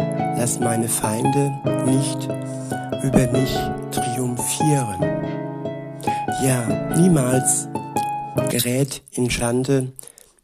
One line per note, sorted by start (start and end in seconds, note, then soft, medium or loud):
0.00 1.62 C#3 medium
0.00 1.63 E3 medium
0.00 1.63 A3 medium
0.00 1.64 E4 medium
0.00 0.17 E5 loud
0.19 0.38 F#5 medium
0.62 0.80 F#5 medium
1.04 1.22 A5 medium
1.25 1.64 G#5 medium
1.64 3.30 C3 medium
1.64 3.31 D#3 medium
1.64 3.31 G#3 medium
1.64 1.85 D#5 loud
1.69 3.32 D#4 medium
1.87 2.06 E5 medium
2.30 2.48 E5 medium
2.71 2.90 F#5 medium
2.92 3.10 E5 medium
3.14 3.32 D#5 medium
3.32 4.98 C#3 medium
3.32 4.98 G#3 medium
3.32 4.99 A3 medium
3.32 3.52 E5 loud
3.37 5.00 F#4 medium
3.55 3.73 F#5 medium
3.97 4.15 F#5 medium
4.39 4.57 A5 medium
4.60 5.00 G#5 medium
5.00 6.65 C#3 medium
5.00 6.66 E3 medium
5.00 6.67 G#3 medium
5.00 5.20 D#5 loud
5.04 6.68 D#4 medium
5.23 5.41 E5 medium
5.65 5.83 E5 medium
6.07 6.25 G#5 medium
6.28 6.46 F#5 medium
6.49 6.67 E5 medium
6.68 8.33 C#3 medium
6.68 8.34 E3 medium
6.68 8.35 A3 medium
6.68 6.88 E5 loud
6.72 8.36 E4 medium
6.91 7.09 F#5 medium
7.33 7.51 F#5 medium
7.75 7.93 A5 medium
7.96 8.35 G#5 medium
8.35 8.51 C3 medium
8.35 8.51 D#3 medium
8.35 8.51 G#3 medium
8.35 8.51 D#5 loud
8.40 8.51 D#4 medium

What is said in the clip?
Lass meine Feinde nicht über mich triumphieren. Ja, niemals gerät in Schande.